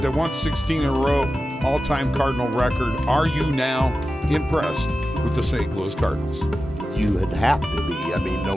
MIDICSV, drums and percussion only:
0, 0, Header, 1, 2, 480
1, 0, Start_track
1, 0, Tempo, 545455
1, 1426, Time_signature, 4, 2, 24, 8
1, 7510, End_track
2, 0, Start_track
2, 0, Title_t, "Drums"
2, 117, Note_on_c, 9, 77, 72
2, 121, Note_on_c, 9, 64, 80
2, 205, Note_off_c, 9, 77, 0
2, 209, Note_off_c, 9, 64, 0
2, 230, Note_on_c, 9, 69, 80
2, 318, Note_off_c, 9, 69, 0
2, 359, Note_on_c, 9, 46, 42
2, 366, Note_on_c, 9, 69, 32
2, 447, Note_off_c, 9, 46, 0
2, 454, Note_off_c, 9, 69, 0
2, 462, Note_on_c, 9, 46, 48
2, 462, Note_on_c, 9, 77, 76
2, 464, Note_on_c, 9, 36, 100
2, 469, Note_on_c, 9, 69, 45
2, 550, Note_off_c, 9, 46, 0
2, 550, Note_off_c, 9, 77, 0
2, 552, Note_off_c, 9, 36, 0
2, 557, Note_off_c, 9, 69, 0
2, 608, Note_on_c, 9, 69, 29
2, 696, Note_off_c, 9, 69, 0
2, 703, Note_on_c, 9, 46, 45
2, 710, Note_on_c, 9, 69, 77
2, 791, Note_off_c, 9, 46, 0
2, 798, Note_off_c, 9, 69, 0
2, 838, Note_on_c, 9, 46, 41
2, 838, Note_on_c, 9, 77, 71
2, 845, Note_on_c, 9, 69, 34
2, 926, Note_off_c, 9, 46, 0
2, 926, Note_off_c, 9, 77, 0
2, 933, Note_off_c, 9, 69, 0
2, 944, Note_on_c, 9, 36, 108
2, 945, Note_on_c, 9, 46, 51
2, 952, Note_on_c, 9, 69, 44
2, 1032, Note_off_c, 9, 36, 0
2, 1033, Note_off_c, 9, 46, 0
2, 1040, Note_off_c, 9, 69, 0
2, 1079, Note_on_c, 9, 37, 73
2, 1079, Note_on_c, 9, 63, 72
2, 1167, Note_off_c, 9, 37, 0
2, 1167, Note_off_c, 9, 63, 0
2, 1183, Note_on_c, 9, 64, 84
2, 1183, Note_on_c, 9, 77, 69
2, 1190, Note_on_c, 9, 69, 76
2, 1271, Note_off_c, 9, 64, 0
2, 1271, Note_off_c, 9, 77, 0
2, 1278, Note_off_c, 9, 69, 0
2, 1321, Note_on_c, 9, 46, 40
2, 1328, Note_on_c, 9, 69, 33
2, 1409, Note_off_c, 9, 46, 0
2, 1416, Note_off_c, 9, 69, 0
2, 1422, Note_on_c, 9, 46, 49
2, 1423, Note_on_c, 9, 36, 100
2, 1429, Note_on_c, 9, 69, 43
2, 1510, Note_off_c, 9, 46, 0
2, 1511, Note_off_c, 9, 36, 0
2, 1517, Note_off_c, 9, 69, 0
2, 1558, Note_on_c, 9, 77, 71
2, 1565, Note_on_c, 9, 69, 30
2, 1646, Note_off_c, 9, 77, 0
2, 1653, Note_off_c, 9, 69, 0
2, 1668, Note_on_c, 9, 69, 70
2, 1756, Note_off_c, 9, 69, 0
2, 1794, Note_on_c, 9, 46, 38
2, 1801, Note_on_c, 9, 69, 29
2, 1804, Note_on_c, 9, 64, 78
2, 1882, Note_off_c, 9, 46, 0
2, 1889, Note_off_c, 9, 69, 0
2, 1892, Note_off_c, 9, 64, 0
2, 1899, Note_on_c, 9, 37, 75
2, 1899, Note_on_c, 9, 46, 50
2, 1899, Note_on_c, 9, 77, 78
2, 1903, Note_on_c, 9, 36, 106
2, 1905, Note_on_c, 9, 69, 45
2, 1987, Note_off_c, 9, 37, 0
2, 1987, Note_off_c, 9, 46, 0
2, 1987, Note_off_c, 9, 77, 0
2, 1991, Note_off_c, 9, 36, 0
2, 1993, Note_off_c, 9, 69, 0
2, 2040, Note_on_c, 9, 69, 29
2, 2128, Note_off_c, 9, 69, 0
2, 2147, Note_on_c, 9, 69, 79
2, 2235, Note_off_c, 9, 69, 0
2, 2275, Note_on_c, 9, 46, 40
2, 2275, Note_on_c, 9, 77, 75
2, 2282, Note_on_c, 9, 69, 34
2, 2363, Note_off_c, 9, 46, 0
2, 2363, Note_off_c, 9, 77, 0
2, 2370, Note_off_c, 9, 69, 0
2, 2380, Note_on_c, 9, 46, 48
2, 2383, Note_on_c, 9, 36, 94
2, 2387, Note_on_c, 9, 69, 44
2, 2468, Note_off_c, 9, 46, 0
2, 2471, Note_off_c, 9, 36, 0
2, 2475, Note_off_c, 9, 69, 0
2, 2523, Note_on_c, 9, 69, 27
2, 2611, Note_off_c, 9, 69, 0
2, 2620, Note_on_c, 9, 46, 45
2, 2620, Note_on_c, 9, 77, 68
2, 2627, Note_on_c, 9, 69, 76
2, 2708, Note_off_c, 9, 46, 0
2, 2708, Note_off_c, 9, 77, 0
2, 2715, Note_off_c, 9, 69, 0
2, 2757, Note_on_c, 9, 46, 39
2, 2763, Note_on_c, 9, 69, 32
2, 2845, Note_off_c, 9, 46, 0
2, 2851, Note_off_c, 9, 69, 0
2, 2859, Note_on_c, 9, 46, 51
2, 2860, Note_on_c, 9, 63, 65
2, 2864, Note_on_c, 9, 36, 109
2, 2866, Note_on_c, 9, 69, 44
2, 2947, Note_off_c, 9, 46, 0
2, 2948, Note_off_c, 9, 63, 0
2, 2952, Note_off_c, 9, 36, 0
2, 2954, Note_off_c, 9, 69, 0
2, 2996, Note_on_c, 9, 37, 72
2, 2996, Note_on_c, 9, 77, 66
2, 3003, Note_on_c, 9, 69, 28
2, 3084, Note_off_c, 9, 37, 0
2, 3084, Note_off_c, 9, 77, 0
2, 3091, Note_off_c, 9, 69, 0
2, 3104, Note_on_c, 9, 69, 81
2, 3192, Note_off_c, 9, 69, 0
2, 3235, Note_on_c, 9, 46, 42
2, 3242, Note_on_c, 9, 69, 35
2, 3323, Note_off_c, 9, 46, 0
2, 3330, Note_off_c, 9, 69, 0
2, 3339, Note_on_c, 9, 46, 45
2, 3345, Note_on_c, 9, 36, 103
2, 3346, Note_on_c, 9, 69, 40
2, 3427, Note_off_c, 9, 46, 0
2, 3433, Note_off_c, 9, 36, 0
2, 3434, Note_off_c, 9, 69, 0
2, 3475, Note_on_c, 9, 77, 73
2, 3482, Note_on_c, 9, 69, 31
2, 3563, Note_off_c, 9, 77, 0
2, 3570, Note_off_c, 9, 69, 0
2, 3585, Note_on_c, 9, 69, 74
2, 3673, Note_off_c, 9, 69, 0
2, 3714, Note_on_c, 9, 46, 39
2, 3721, Note_on_c, 9, 64, 77
2, 3721, Note_on_c, 9, 69, 27
2, 3802, Note_off_c, 9, 46, 0
2, 3809, Note_off_c, 9, 64, 0
2, 3809, Note_off_c, 9, 69, 0
2, 3819, Note_on_c, 9, 37, 71
2, 3819, Note_on_c, 9, 46, 54
2, 3819, Note_on_c, 9, 77, 77
2, 3826, Note_on_c, 9, 69, 44
2, 3827, Note_on_c, 9, 36, 107
2, 3907, Note_off_c, 9, 37, 0
2, 3907, Note_off_c, 9, 46, 0
2, 3907, Note_off_c, 9, 77, 0
2, 3914, Note_off_c, 9, 69, 0
2, 3915, Note_off_c, 9, 36, 0
2, 3961, Note_on_c, 9, 64, 80
2, 4049, Note_off_c, 9, 64, 0
2, 4066, Note_on_c, 9, 69, 82
2, 4154, Note_off_c, 9, 69, 0
2, 4194, Note_on_c, 9, 46, 42
2, 4194, Note_on_c, 9, 77, 78
2, 4201, Note_on_c, 9, 69, 34
2, 4282, Note_off_c, 9, 46, 0
2, 4282, Note_off_c, 9, 77, 0
2, 4289, Note_off_c, 9, 69, 0
2, 4303, Note_on_c, 9, 46, 50
2, 4308, Note_on_c, 9, 36, 88
2, 4310, Note_on_c, 9, 69, 43
2, 4391, Note_off_c, 9, 46, 0
2, 4396, Note_off_c, 9, 36, 0
2, 4398, Note_off_c, 9, 69, 0
2, 4447, Note_on_c, 9, 69, 28
2, 4535, Note_off_c, 9, 69, 0
2, 4544, Note_on_c, 9, 46, 45
2, 4544, Note_on_c, 9, 77, 75
2, 4551, Note_on_c, 9, 69, 71
2, 4632, Note_off_c, 9, 46, 0
2, 4632, Note_off_c, 9, 77, 0
2, 4639, Note_off_c, 9, 69, 0
2, 4679, Note_on_c, 9, 46, 39
2, 4686, Note_on_c, 9, 69, 31
2, 4767, Note_off_c, 9, 46, 0
2, 4774, Note_off_c, 9, 69, 0
2, 4785, Note_on_c, 9, 46, 52
2, 4788, Note_on_c, 9, 36, 102
2, 4791, Note_on_c, 9, 69, 41
2, 4873, Note_off_c, 9, 46, 0
2, 4876, Note_off_c, 9, 36, 0
2, 4879, Note_off_c, 9, 69, 0
2, 4919, Note_on_c, 9, 37, 64
2, 4919, Note_on_c, 9, 77, 75
2, 4923, Note_on_c, 9, 63, 73
2, 5007, Note_off_c, 9, 37, 0
2, 5007, Note_off_c, 9, 77, 0
2, 5011, Note_off_c, 9, 63, 0
2, 5027, Note_on_c, 9, 64, 81
2, 5032, Note_on_c, 9, 69, 73
2, 5115, Note_off_c, 9, 64, 0
2, 5120, Note_off_c, 9, 69, 0
2, 5163, Note_on_c, 9, 46, 43
2, 5170, Note_on_c, 9, 69, 32
2, 5251, Note_off_c, 9, 46, 0
2, 5258, Note_off_c, 9, 69, 0
2, 5266, Note_on_c, 9, 46, 51
2, 5266, Note_on_c, 9, 77, 72
2, 5268, Note_on_c, 9, 36, 92
2, 5273, Note_on_c, 9, 69, 39
2, 5354, Note_off_c, 9, 46, 0
2, 5354, Note_off_c, 9, 77, 0
2, 5356, Note_off_c, 9, 36, 0
2, 5361, Note_off_c, 9, 69, 0
2, 5409, Note_on_c, 9, 69, 29
2, 5497, Note_off_c, 9, 69, 0
2, 5510, Note_on_c, 9, 69, 68
2, 5598, Note_off_c, 9, 69, 0
2, 5644, Note_on_c, 9, 46, 40
2, 5644, Note_on_c, 9, 77, 76
2, 5645, Note_on_c, 9, 64, 67
2, 5651, Note_on_c, 9, 69, 29
2, 5732, Note_off_c, 9, 46, 0
2, 5732, Note_off_c, 9, 77, 0
2, 5733, Note_off_c, 9, 64, 0
2, 5739, Note_off_c, 9, 69, 0
2, 5744, Note_on_c, 9, 37, 77
2, 5744, Note_on_c, 9, 46, 53
2, 5747, Note_on_c, 9, 36, 101
2, 5751, Note_on_c, 9, 69, 43
2, 5832, Note_off_c, 9, 37, 0
2, 5832, Note_off_c, 9, 46, 0
2, 5835, Note_off_c, 9, 36, 0
2, 5839, Note_off_c, 9, 69, 0
2, 5984, Note_on_c, 9, 77, 80
2, 5991, Note_on_c, 9, 69, 78
2, 6072, Note_off_c, 9, 77, 0
2, 6079, Note_off_c, 9, 69, 0
2, 6121, Note_on_c, 9, 46, 43
2, 6128, Note_on_c, 9, 69, 31
2, 6209, Note_off_c, 9, 46, 0
2, 6216, Note_off_c, 9, 69, 0
2, 6227, Note_on_c, 9, 36, 90
2, 6228, Note_on_c, 9, 46, 52
2, 6235, Note_on_c, 9, 69, 42
2, 6315, Note_off_c, 9, 36, 0
2, 6316, Note_off_c, 9, 46, 0
2, 6323, Note_off_c, 9, 69, 0
2, 6363, Note_on_c, 9, 77, 70
2, 6370, Note_on_c, 9, 69, 26
2, 6451, Note_off_c, 9, 77, 0
2, 6458, Note_off_c, 9, 69, 0
2, 6466, Note_on_c, 9, 46, 48
2, 6473, Note_on_c, 9, 69, 67
2, 6554, Note_off_c, 9, 46, 0
2, 6561, Note_off_c, 9, 69, 0
2, 6601, Note_on_c, 9, 46, 41
2, 6608, Note_on_c, 9, 69, 30
2, 6689, Note_off_c, 9, 46, 0
2, 6696, Note_off_c, 9, 69, 0
2, 6707, Note_on_c, 9, 46, 52
2, 6707, Note_on_c, 9, 63, 62
2, 6707, Note_on_c, 9, 77, 83
2, 6708, Note_on_c, 9, 36, 95
2, 6714, Note_on_c, 9, 69, 38
2, 6795, Note_off_c, 9, 46, 0
2, 6795, Note_off_c, 9, 63, 0
2, 6795, Note_off_c, 9, 77, 0
2, 6796, Note_off_c, 9, 36, 0
2, 6802, Note_off_c, 9, 69, 0
2, 6842, Note_on_c, 9, 37, 68
2, 6930, Note_off_c, 9, 37, 0
2, 6956, Note_on_c, 9, 69, 77
2, 7044, Note_off_c, 9, 69, 0
2, 7085, Note_on_c, 9, 46, 40
2, 7085, Note_on_c, 9, 77, 78
2, 7092, Note_on_c, 9, 69, 33
2, 7173, Note_off_c, 9, 46, 0
2, 7173, Note_off_c, 9, 77, 0
2, 7180, Note_off_c, 9, 69, 0
2, 7188, Note_on_c, 9, 36, 97
2, 7190, Note_on_c, 9, 46, 52
2, 7197, Note_on_c, 9, 69, 36
2, 7276, Note_off_c, 9, 36, 0
2, 7278, Note_off_c, 9, 46, 0
2, 7285, Note_off_c, 9, 69, 0
2, 7333, Note_on_c, 9, 69, 28
2, 7421, Note_off_c, 9, 69, 0
2, 7430, Note_on_c, 9, 77, 77
2, 7437, Note_on_c, 9, 69, 66
2, 7510, Note_off_c, 9, 69, 0
2, 7510, Note_off_c, 9, 77, 0
2, 7510, End_track
0, 0, End_of_file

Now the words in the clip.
they won 16 in a row, all time Cardinal record. Are you now impressed with the St. Louis Cardinals? You would have to be. I mean, no